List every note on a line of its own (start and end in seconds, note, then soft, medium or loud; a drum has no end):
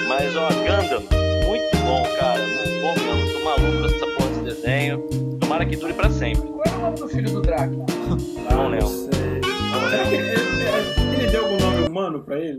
0.00 0.41 D#4 medium
0.00 0.41 G4 medium
0.00 0.41 G#4 medium
0.00 0.37 C5 medium
0.19 0.48 F3 medium
0.19 closed hi-hat medium
0.37 0.52 A#4 medium
0.49 0.69 F3 medium
0.49 0.69 C4 medium
0.49 1.03 D#4 medium
0.49 0.70 D#4 medium
0.49 1.03 G4 medium
0.49 0.70 G#4 medium
0.49 1.03 G#4 medium
0.49 0.81 D#5 medium
0.49 snare loud
0.49 closed hi-hat medium
0.67 0.79 F2 medium
0.80 0.89 F5 medium
0.80 open hi-hat medium
0.98 muted fingered electric bass stroke soft
1.11 1.40 F2 medium
1.11 1.64 D#4 medium
1.11 1.64 G4 medium
1.11 1.65 A#4 medium
1.11 1.74 D#5 loud
1.11 kick medium
1.11 closed hi-hat medium
1.42 kick medium
1.42 closed hi-hat medium
1.72 2.01 D#2 medium
1.72 1.92 F3 medium
1.72 1.93 C4 medium
1.72 2.25 D#4 medium
1.72 1.93 D#4 medium
1.72 2.26 G4 medium
1.72 1.93 G#4 medium
1.72 2.26 G#4 medium
1.72 2.05 F5 medium
1.72 snare loud
1.72 closed hi-hat medium
2.04 2.36 D#5 medium
2.04 open hi-hat medium
2.21 2.49 F3 loud
2.34 2.87 D#4 medium
2.34 2.87 G4 medium
2.34 2.88 G#4 medium
2.34 2.98 C5 loud
2.34 closed hi-hat medium
2.65 2.94 F3 medium
2.65 closed hi-hat medium
2.95 3.16 F3 medium
2.95 3.16 C4 medium
2.95 3.48 D#4 medium
2.95 3.16 D#4 medium
2.95 3.49 G4 medium
2.95 3.49 G#4 medium
2.95 3.17 G#4 medium
2.95 4.16 A#4 medium
2.95 snare medium
2.95 closed hi-hat medium
3.13 3.26 F2 medium
3.27 open hi-hat medium
3.44 muted fingered electric bass stroke soft
3.57 3.86 C2 medium
3.57 3.77 C3 medium
3.57 3.78 G3 medium
3.57 3.78 A#3 medium
3.57 4.10 D4 medium
3.57 4.11 D#4 medium
3.57 3.78 D#4 medium
3.57 4.11 A#4 medium
3.57 kick medium
3.57 closed hi-hat medium
3.88 kick medium
3.88 closed hi-hat medium
4.18 4.48 A#1 medium
4.18 4.39 C3 medium
4.18 4.39 G3 medium
4.18 4.39 A#3 medium
4.18 4.72 D4 medium
4.18 4.72 D#4 medium
4.18 4.40 D#4 medium
4.18 4.72 A#4 medium
4.18 snare loud
4.18 closed hi-hat medium
4.50 open hi-hat medium
4.67 4.95 C3 medium
4.80 5.33 D4 medium
4.80 5.34 D#4 medium
4.80 5.34 A#4 medium
4.80 closed hi-hat medium
5.11 5.40 C3 medium
5.11 snare soft
5.11 closed hi-hat medium
5.42 5.62 C3 medium
5.42 5.62 G3 medium
5.42 5.63 A#3 medium
5.42 5.95 D4 medium
5.42 5.96 D#4 medium
5.42 5.63 D#4 medium
5.42 5.96 A#4 medium
5.42 snare loud
5.42 closed hi-hat medium
5.59 5.72 C2 medium
5.72 open hi-hat medium
5.89 6.08 G3 soft
5.89 6.08 A#3 soft
5.89 6.07 D#4 medium
5.89 muted fingered electric bass stroke soft
6.03 6.33 C2 medium
6.03 6.56 D4 loud
6.03 6.57 D#4 medium
6.03 6.57 A4 loud
6.03 kick loud
6.03 closed hi-hat medium
6.34 kick medium
6.34 closed hi-hat medium
6.64 6.94 A#1 medium
6.64 6.85 C3 medium
6.64 6.85 G3 medium
6.64 6.86 A#3 loud
6.64 7.18 D4 medium
6.64 7.19 D#4 medium
6.64 6.86 D#4 loud
6.64 7.19 A#4 medium
6.64 snare loud
6.64 closed hi-hat medium
6.97 closed hi-hat medium
7.13 7.42 C3 medium
7.26 7.80 D4 medium
7.26 7.80 D#4 medium
7.26 7.80 A#4 medium
7.26 closed hi-hat medium
7.44 kick medium
7.58 7.87 C3 medium
7.58 closed hi-hat medium
7.88 8.08 C3 medium
7.88 8.09 G3 medium
7.88 8.09 A#3 medium
7.88 8.41 D4 medium
7.88 8.42 D#4 medium
7.88 8.09 D#4 medium
7.88 8.42 F4 medium
7.88 snare medium
7.88 closed hi-hat medium
8.06 8.19 C2 medium
8.19 open hi-hat medium
8.36 8.50 G3 soft
8.36 8.51 A#3 medium
8.36 8.50 D#4 medium
8.36 muted fingered electric bass stroke soft
8.50 8.79 G#1 medium
8.50 8.70 G#2 medium
8.50 8.70 F#3 medium
8.50 9.03 C4 medium
8.50 8.71 C4 medium
8.50 8.71 D#4 loud
8.50 9.04 F#4 medium
8.50 9.04 A#4 loud
8.50 kick medium
8.50 closed hi-hat medium
8.81 kick medium
8.81 closed hi-hat medium
9.12 9.41 F#1 medium
9.12 9.32 G#2 medium
9.12 9.32 F#3 medium
9.12 9.65 C4 medium
9.12 9.32 C4 medium
9.12 9.33 D#4 medium
9.12 9.66 F#4 medium
9.12 9.66 A#4 medium
9.12 snare loud
9.12 closed hi-hat medium
9.43 9.74 G#4 medium
9.43 open hi-hat medium
9.60 9.89 G#2 medium
9.73 10.27 C4 medium
9.73 10.27 F#4 medium
9.73 10.35 C5 loud
9.73 10.27 C5 medium
9.73 closed hi-hat medium
10.05 10.33 G#2 medium
10.05 snare soft
10.05 closed hi-hat medium
10.35 10.55 G#2 medium
10.35 10.56 F#3 medium
10.35 10.88 C4 medium
10.35 10.56 C4 medium
10.35 10.56 D#4 medium
10.35 10.89 F#4 medium
10.35 10.89 A#4 medium
10.35 10.68 C5 loud
10.35 snare medium
10.35 closed hi-hat medium
10.52 10.65 G#1 medium
10.67 11.87 D5 loud
10.67 open hi-hat medium
10.83 muted fingered electric bass stroke soft
10.96 11.26 G1 medium
10.96 11.17 G2 medium
10.96 11.17 F3 medium
10.96 11.50 B3 medium
10.96 11.17 B3 medium
10.96 11.18 D4 medium
10.96 11.50 F4 medium
10.96 11.51 A4 medium
10.96 kick medium
10.96 closed hi-hat medium
11.28 kick medium
11.28 closed hi-hat medium
11.58 11.87 F1 medium
11.58 11.79 G2 medium
11.58 11.79 F3 medium
11.58 11.87 B3 medium
11.58 11.79 B3 loud
11.58 11.79 D4 loud
11.58 11.87 F4 medium
11.58 11.87 B4 medium
11.58 snare loud
11.58 closed hi-hat medium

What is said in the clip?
Mas ó, Gundam, muito bom, cara. Muito bom mesmo. Eu tô maluco com essa porra desse desenho. Tomara que dure pra sempre. Qual era o nome do filho do Drake? Ah, Não lembro. sei. Não Será que lembro. ele, ele, ele deu algum nome humano pra ele?